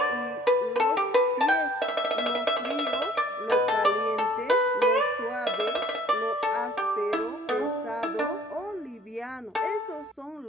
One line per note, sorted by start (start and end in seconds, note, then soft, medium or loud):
0.00 1.81 D3 medium
0.00 0.42 D5 medium
0.47 0.73 B4 medium
0.76 0.79 B4 medium
0.80 0.95 A4 medium
0.97 1.12 G4 medium
1.14 1.39 B4 medium
1.41 1.47 A5 medium
1.48 1.80 G5 medium
1.82 1.87 E5 medium
1.88 1.95 E5 medium
1.97 2.03 E5 medium
2.05 2.10 E5 medium
2.11 2.17 E5 medium
2.18 2.25 E5 medium
2.26 2.33 E5 medium
2.35 2.41 E5 medium
2.47 2.55 E5 medium
2.57 2.63 E5 medium
2.65 2.69 E5 medium
2.70 2.77 E5 medium
2.79 2.85 E5 medium
2.87 2.92 E5 medium
2.93 3.01 E5 medium
3.02 3.09 E5 medium
3.17 3.48 D5 medium
3.50 5.46 B2 medium
3.50 3.67 B4 medium
3.68 3.83 A4 medium
3.85 4.15 D5 medium
4.18 4.48 A4 medium
4.50 4.80 B4 medium
4.82 5.42 D5 medium
5.47 5.52 E5 medium
5.54 5.58 E5 soft
5.60 5.66 E5 medium
5.67 5.74 E5 medium
5.75 5.81 E5 medium
5.82 5.88 E5 medium
5.89 5.93 E5 medium
5.95 6.03 E5 soft
6.09 7.10 D5 medium
6.43 6.76 A4 medium
6.77 7.12 G4 medium
7.13 7.47 E4 medium
7.49 7.98 D4 medium
8.03 8.19 E4 medium
8.19 9.49 D4 medium
9.55 10.00 A4 medium